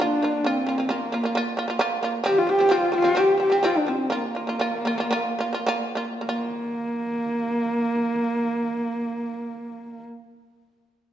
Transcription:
0.00 A#3 D4 F4
0.22 A#3 F4
0.44 A#3 C4 F4
0.67 A#3 F4
0.78 A#3 F4
0.89 A#3 F4
1.12 A#3 F4
1.24 A#3 F4
1.35 A#3 F4
1.57 A#3 F4
1.68 A#3 F4
1.79 A#3 F4
2.03 A#3 F4
2.24 F3 C4 G4
2.38 F4
2.47 F3 C4 G4
2.59 F3 C4
2.69 F3 C4 F4
2.92 F3 C4 F4
3.02 F3 C4
3.15 F3 C4
3.19 G4
3.38 F3 C4
3.42 G4
3.50 F3 C4
3.63 F3 C4 F4
3.77 D4
3.87 F3 C4
4.10 A#3 F4
4.35 A#3 F4
4.47 A#3 F4
4.59 A#3 F4
4.85 A#3 F4
4.98 A#3 F4
5.11 A#3 F4
5.39 A#3 F4
5.53 A#3 F4
5.66 A#3 F4
5.95 A#3 F4
6.21 A#3
6.27 A#3 F4

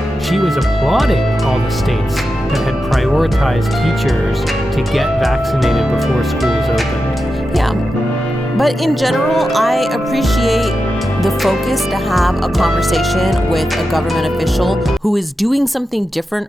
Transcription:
Already playing: D2 D3 E3 F3 G#3 D4 F4 G#4
0.24 E5, closed hi-hat
0.62 G#1 E5, kick, closed hi-hat
0.97 A1 A2 C3 E3 G3 A3 C4 E4 A4, kick, closed hi-hat
1.01 G4 B4 E5
1.10 C5
1.39 D5, closed hi-hat
1.78 G1, closed hi-hat
2.16 C5, clap, closed hi-hat
2.50 C#5
2.55 D5, closed hi-hat
2.93 G1, kick, closed hi-hat
3.29 A1 A2 C#3 E3 G3 A#3 G4 A#4 E5, kick, closed hi-hat
3.35 C#5
3.66 E5
3.71 F5, closed hi-hat
4.09 G1, kick, closed hi-hat
4.42 C5
4.47 C#5, clap, closed hi-hat
4.86 E5, closed hi-hat
5.24 C#2, kick, closed hi-hat
5.60 D2 D3 E3 A3 C4 E4 G4 E5, kick, closed hi-hat
5.65 E5
5.70 F3
6.02 D5, closed hi-hat
6.40 C2 E5, closed hi-hat
6.78 D5, clap, closed hi-hat
7.17 closed hi-hat
7.55 A1, kick, closed hi-hat
7.93 B2 D3 A3 B3 F4 D5
9.09 B2 C3 D3 E3 G#3 D4 E4 G#4 C5
9.48 E5
9.67 G#5
9.86 C6
10.22 A1 C3 E3 G3 A3 C4 E4 G4 E5, kick, closed hi-hat
10.28 B4
10.35 C5
10.63 D5, closed hi-hat
11.01 G1, closed hi-hat
11.39 C5, clap, closed hi-hat
11.79 D5, closed hi-hat
12.16 F1, kick, closed hi-hat
12.53 G1 B2 D3 F3 G3 B3 F4 A4, kick, closed hi-hat
12.58 B4 D5 E5
12.94 F5, closed hi-hat
13.32 F1, kick, closed hi-hat
13.70 D5, clap, closed hi-hat
14.10 B4, closed hi-hat
14.47 B1, kick, closed hi-hat
14.84 C2 B2 E3 G3 E4, kick, closed hi-hat
14.88 G4 B4

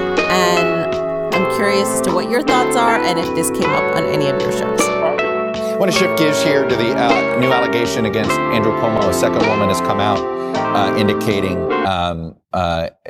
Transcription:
Already playing: F#2 C#3 E3 B3 C#4 F#4 G#4 C#5
0.17 D#5, snare, closed hi-hat
0.57 E5
0.92 kick, closed hi-hat
1.30 A1 E3 A3 C4 G4 A4 C5, closed hi-hat
1.34 C5
2.08 C2, kick, closed hi-hat
2.46 D2 D3 F#3 C4 E4 F#4 A4 C5, snare, closed hi-hat
2.50 A4
2.88 B4
3.23 F#1, kick, closed hi-hat
3.60 G1 F#3 G3 A3 D4 F#4 A4, kick, closed hi-hat
3.65 A4 B4 C#5
4.40 B1, closed hi-hat
4.78 D5, snare, closed hi-hat
5.19 E5
5.54 kick, closed hi-hat
5.90 G3 A3 C#4 E4 G4 A#4, closed hi-hat
5.94 A1 A#4 C#5
5.99 C#5
6.70 C#2, kick, closed hi-hat
7.09 C#5, snare, closed hi-hat
7.43 C#5
7.51 A#4
7.85 C#2, kick, closed hi-hat
8.21 D2 D3 F3 C4 E4 A4 E5, kick, closed hi-hat
8.25 F4 G4
8.29 C5 E5
9.01 F2, closed hi-hat
9.40 snare, closed hi-hat
9.44 C5
10.15 kick, closed hi-hat
10.54 A1 D#3 A3 C4 D#4 G4, closed hi-hat
10.58 A#4
10.65 C5
11.31 C2, kick, closed hi-hat
11.68 C3 D3 A#3 D4 F#4 C5 F5

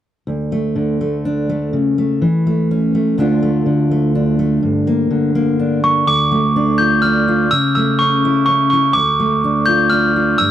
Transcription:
0.27 D2
0.52 A3
0.76 D3
1.01 A3
1.25 D4
1.49 A3
1.73 C#3
1.98 A3
2.22 E3
2.47 A3
2.71 C#4
2.95 A3
3.18 D2 D3 A3 D4 F4
3.43 A3
3.66 D3
3.91 A3
4.15 D4
4.39 A3
4.63 G2
4.87 A#3
5.11 D3
5.35 A#3
5.59 D4
5.84 A#3 C#6
6.07 D2 D6
6.32 A3
6.56 D4
6.78 F4 G6
7.02 D4 F6
7.28 F4
7.51 C#3 E6
7.75 A3 E6
7.99 C#4 C#6
8.25 E4
8.46 C#4 C#6
8.70 E4 C#6
8.93 D2 D6
9.20 A3
9.44 D4
9.66 F4 G6
9.90 D4 F6
10.16 F4
10.38 G2 E6

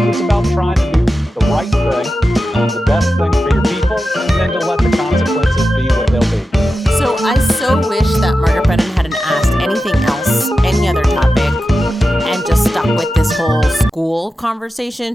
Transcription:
Already playing: F4
0.00 C4 F4 G#4 D5
0.12 C4, muted clean electric guitar stroke, snare, closed hi-hat
0.30 A#1, muted clean electric guitar stroke, kick, snare
0.43 D2 A#3, muted clean electric guitar stroke, closed hi-hat
0.63 muted clean electric guitar stroke
0.76 C4 F4 G#4 D5, kick, closed hi-hat
0.94 A#1 A#3, muted clean electric guitar stroke, kick
1.08 D2, muted clean electric guitar stroke, snare, closed hi-hat
1.27 muted clean electric guitar stroke
1.40 A1 G#3 C4 F4 G#4 D5, kick, open hi-hat
1.59 G#3, muted clean electric guitar stroke
1.72 A#1 C4 F4 G#4 D5, kick, closed hi-hat
1.90 muted clean electric guitar stroke, snare
2.04 A#3 A#4, closed hi-hat
2.22 A#1 A#3 F4, muted clean electric guitar stroke, kick, snare
2.35 G#4, muted clean electric guitar stroke, muted fingered electric bass stroke, snare, closed hi-hat
2.55 A#2 G#3 C4 F4 G#4 A#4 D5
2.69 muted clean electric guitar stroke, closed hi-hat
2.86 G#2 G#3 C5, muted clean electric guitar stroke, kick, snare
3.00 F2 A#3, muted clean electric guitar stroke, closed hi-hat
3.19 G#4
3.32 C4 F4 G#4 D5, muted clean electric guitar stroke, kick, closed hi-hat
3.51 D2 G#3 A#4, muted clean electric guitar stroke, kick
3.64 muted clean electric guitar stroke, snare, closed hi-hat
3.82 F3 C5, muted clean electric guitar stroke, kick
3.97 muted clean electric guitar stroke, open hi-hat
4.14 F3 C4 F4 G#4 A#4 D5
4.28 F1 F3 A3 D#4 G4 D5 D#5, kick, closed hi-hat
4.48 C5
4.60 G#4, muted clean electric guitar stroke, closed hi-hat
4.79 D#2 A3 F4, muted clean electric guitar stroke, kick, snare
4.92 muted clean electric guitar stroke, muted fingered electric bass stroke, snare, closed hi-hat
5.11 F2 G#3 A3 D#4 G4 C5 D5
5.25 C4 A4, muted clean electric guitar stroke, snare, closed hi-hat
5.43 F1 C5, muted clean electric guitar stroke, kick, snare
5.58 A1 A3, muted clean electric guitar stroke, closed hi-hat
5.75 muted clean electric guitar stroke
5.89 A3 D#4 G4 D5, kick, closed hi-hat
6.07 F1 A3, muted clean electric guitar stroke, kick
6.21 A1, muted clean electric guitar stroke, snare, closed hi-hat
6.39 muted clean electric guitar stroke
6.53 E1 G#3 A3 D#4 G4 D5, kick, open hi-hat
6.71 G#3, muted clean electric guitar stroke
6.85 F1 A3 D#4 G4 A4 D5, kick, closed hi-hat
7.04 muted clean electric guitar stroke, snare
7.17 A3, closed hi-hat
7.30 C5
7.35 F1 A3, muted clean electric guitar stroke, kick, snare
7.49 muted clean electric guitar stroke, muted fingered electric bass stroke, snare, closed hi-hat
7.68 F2 G#3 A3 D#4 G4 D5
7.72 A4
7.83 muted clean electric guitar stroke, closed hi-hat
8.00 D#2 G#3, muted clean electric guitar stroke, kick, snare
8.14 C2 A3, muted clean electric guitar stroke, closed hi-hat
8.46 A3 D#4 G4 D5, muted clean electric guitar stroke, kick, closed hi-hat
8.65 A1 A3, muted clean electric guitar stroke, kick
8.79 muted clean electric guitar stroke, snare, closed hi-hat
8.96 F3, muted clean electric guitar stroke, kick
9.11 D#5, muted clean electric guitar stroke, open hi-hat
9.29 F3 A3 D#4 G4 D5
9.43 A#1 A#3 B3 E4 G4 C#5 D5, kick, closed hi-hat
9.56 C4 F4 G#4 D5
9.65 C5
9.75 muted clean electric guitar stroke, closed hi-hat
9.87 D5
9.94 G#2 C4, muted clean electric guitar stroke, kick, snare
10.07 C5, muted clean electric guitar stroke, muted fingered electric bass stroke, snare, closed hi-hat
10.25 A#2 G#3 C4 F4 G#4 D5
10.30 A#4
10.40 C4, muted clean electric guitar stroke, closed hi-hat
10.51 G#4
10.58 A#1, muted clean electric guitar stroke, kick, snare
10.72 D2 A#3 F4, muted clean electric guitar stroke, closed hi-hat
10.90 G#4, muted clean electric guitar stroke
11.04 C4 F4 G#4 D5, kick, closed hi-hat
11.16 C5
11.22 A#1 A#3, muted clean electric guitar stroke, kick
11.37 D2 A#4, snare, closed hi-hat
11.56 G#4, muted clean electric guitar stroke
11.69 A1 G#3 C4 F4 G#4 D5, kick, open hi-hat
11.82 A#4
11.87 G#3, muted clean electric guitar stroke
12.01 A#1 C4 F4 G#4 A#4 D5, kick, closed hi-hat
12.19 muted clean electric guitar stroke, snare
12.33 A#3, closed hi-hat
12.45 G#4
12.51 A#1 G#3, muted clean electric guitar stroke, kick, snare
12.65 muted fingered electric bass stroke, muted clean electric guitar stroke, snare, closed hi-hat
12.83 A#2 G#3 C4 F4 G#4 D5
12.88 A#4
12.98 muted clean electric guitar stroke, closed hi-hat
13.16 G#2 F3, muted clean electric guitar stroke, kick
13.30 F3 D5, muted clean electric guitar stroke, closed hi-hat
13.48 A#2
13.52 C5
13.63 C4 F4 G#4 D5, muted clean electric guitar stroke, kick, closed hi-hat
13.74 D5
13.81 A#2 G#3, muted clean electric guitar stroke, kick

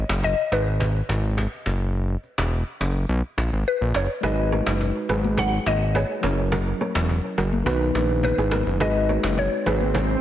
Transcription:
Already playing: D#5
0.09 F#1, cajon slap
0.23 D#5, cajon bass, cajon slap
0.38 cajon slap
0.52 G#1 B4, cajon slap
0.67 cajon slap
0.80 cajon bass
0.95 cajon slap
1.09 G#1, cajon slap
1.24 cajon slap
1.38 cajon bass, cajon slap
1.52 cajon slap
1.66 F#1, cajon slap
1.81 cajon slap
1.95 cajon slap
2.10 cajon slap
2.24 cajon slap
2.38 E1, cajon slap
2.52 cajon slap
2.67 cajon slap
2.80 F#1, cajon slap
2.95 cajon slap
3.09 B1, cajon slap
3.24 cajon slap
3.38 A#1, cajon slap
3.53 G#1, cajon slap
3.66 B4, cajon slap
3.81 A#1, cajon slap
3.94 F#1 C#5, cajon slap
4.10 cajon slap
4.21 G#1 G#3 D#4 F#4 G#4 B4 D#5, cajon bass, low conga
4.26 A#4
4.32 B4
4.38 cajon slap
4.52 A#4 C#5, cajon slap, high conga
4.66 F#1, cajon slap
4.80 cajon bass, cajon slap
4.95 cajon slap
5.09 G#1 G#4 B4, cajon slap, low conga
5.24 cajon slap, high conga
5.38 G#4 C#5 F#5, cajon bass, low conga
5.53 cajon slap
5.66 G#1 D#5, cajon slap, high conga
5.81 cajon slap
5.95 G#4 B4 C#5, cajon bass, cajon slap, high conga
6.09 cajon slap
6.21 F#1 F#3 C#4 E4 A#4 C#5, cajon slap, high conga, low conga
6.26 A#4
6.38 cajon slap
6.52 F#4 A#4, cajon bass, low conga
6.67 cajon slap
6.81 A#4 C#5, cajon slap, high conga
6.95 E1, cajon slap
7.09 cajon bass, cajon slap
7.24 cajon slap
7.38 F#1 F#4 A#4, cajon slap, low conga
7.52 cajon slap, high conga
7.64 B1 D#3 B3 D#4 F#4 B4, cajon bass, low conga
7.69 B4
7.81 cajon slap
7.95 A#1, cajon slap, high conga
8.10 cajon slap
8.23 B4, cajon bass, high conga
8.38 G#1 E4 G#4, cajon slap
8.51 F#4 A#4, cajon slap, high conga, low conga
8.67 F#1, cajon slap
8.78 G#1 G#3 D#4 F#4 G#4 B4 D#5, cajon bass, swell, low conga
8.83 B4
8.95 cajon slap
9.09 A#4 C#5, cajon slap, high conga
9.23 F#1, cajon slap
9.37 C#5, cajon bass, cajon slap
9.52 cajon slap
9.66 G#1 G#4 B4, cajon slap, low conga
9.81 cajon slap, high conga
9.95 G#4 C#5, cajon bass, low conga
10.10 cajon slap

